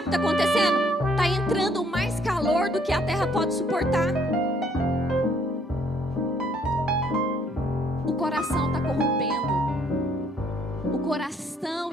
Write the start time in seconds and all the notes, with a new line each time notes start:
0.06 F2 D5
0.54 G3 A3 D4 D#4 F4
1.00 C2 G4
1.46 G3 A3 D4 D#4 F4
1.94 A#1 A#2
2.41 G#3 A#3 C4 D#4
2.45 F5
2.74 D5
2.88 F1 D#5
3.21 B4
3.35 G#3 A#3 C4 D#4 G#4
3.69 B4
3.80 F1 F2
3.85 C5
4.15 D#5
4.28 G#3 A#3 C4 D#4
4.33 F5
4.62 F#5
4.74 F1 F2
4.80 F5
5.10 C5
5.22 G#3 A#3 C4 D#4
5.69 F1
6.15 G#3 A#3 C4 D#4
6.40 B5
6.54 A5
6.63 F1 A#5
6.78 D#5
6.88 G#5
7.02 B5
7.09 G#3 A#3 C4 D#4
7.14 C6
7.56 F1
8.03 G#3 A#3 C4 D#4
8.37 D#6
8.50 F1 F2 C6
8.84 D#5
8.96 G#3 A#3 C4 D#4
9.00 G#5
9.30 B5
9.43 C#2
9.48 A#5
9.90 F#3 B3 C#4 D#4
10.37 G#1
10.84 F#3 B3 C#4 D#4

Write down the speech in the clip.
o que está acontecendo? Está entrando mais calor do que a terra pode suportar. O coração está corrompendo. O coração